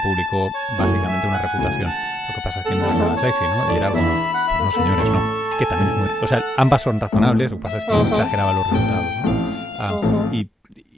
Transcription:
Already playing: A5
0.54 C#5
0.78 F#1 F#2 E3 F#3 A3 C#4 E4 F#4 A4 G#5
1.08 E5
1.34 F#5
1.57 C#2 C#3 E3 A3 C#4 E4 F#4 A4 G#5
1.83 F#5 A5
2.61 D2 A4
2.68 C#2
2.74 D2
2.81 D#2
2.87 E2 E3 A3 C#4 E4 A4 A5
3.17 C#5
3.66 E2 E3 A3 C#4 E4 A4 D5
3.92 E2 E3 B3 D4 E4 G#4 E5 B5
4.34 F#5
4.48 E5
4.72 G1 A4
4.78 F#1
4.84 G1
4.91 G#1
4.98 A1 A2 E3 A3 C#4 E4 A4 C#6
5.51 G#5
5.77 E1 E2 E3 A3 C#4 E4 A4
6.03 A5
6.32 F#5
6.59 E5
7.12 A1 A2 E3 A3 C4 A4
7.66 E5
7.92 E1 E2 E3 A3 C4 A4 G5
8.21 A5
8.71 A1 A2 E3 A3 C4 A4 G5
9.24 A1 A2 F3 A3 C4 A4 F5
10.02 A1 A2 F3 A3 C4 A4

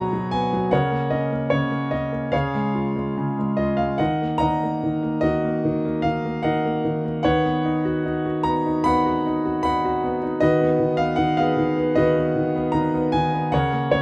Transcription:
Already playing: B2 F#3 B3 F#4 G#4 C#5 D#5 F#5 A#5
0.13 F#3
0.31 B3 G#5
0.53 F#3
0.71 C#3 A#4 C#5 F#5
0.91 A#3
1.10 C#4 D#5
1.32 A#3
1.50 C#3 C#5
1.71 A#3
1.91 C#4 D#5
2.12 A#3
2.32 C#3 G#4 C#5 F5
2.54 G#3
2.75 F4
2.96 G#3
3.17 C#3
3.39 G#3
3.57 F4 D#5
3.77 G#3 F5
3.98 D#3 A#4 D#5 F#5
4.22 A#3
4.38 D#5 F#5 A#5
4.42 D#3
4.63 A#3
4.83 D#3
5.03 A#3
5.21 D#3 F#4 A#4 D#5
5.44 A#3
5.65 D#3
5.85 A#3
6.02 D#3 F5
6.25 A#3
6.43 D#3 A#4 D#5 F#5
6.66 A#3
6.85 D#3
7.05 A#3
7.23 D#3 B4 C#5 F#5
7.45 B3
7.65 D#4
7.85 F#4
8.05 D#4
8.26 F#4
8.43 B3 A#5
8.66 D#4
8.84 B3 F#5 B5
9.06 F#4
9.26 D#4
9.45 F#4
9.63 D#4 F#5 B5
9.85 F#4
10.03 B3
10.23 D#4
10.40 D#3 F#4 B4 D#5
10.61 B3
10.80 D#3
10.97 B3 F5
11.16 D#3 F#5
11.37 B3 G#4 B4 F5
11.57 D#3
11.77 B3
11.95 D#3 F#4 B4 D#5
12.16 B3
12.36 D#3
12.55 B3
12.72 D#3 A#5
12.94 B3
13.12 D#3 G#5
13.33 B3
13.52 C#3 A#4 C#5 F#5
13.72 A#3
13.91 C#3 C#5

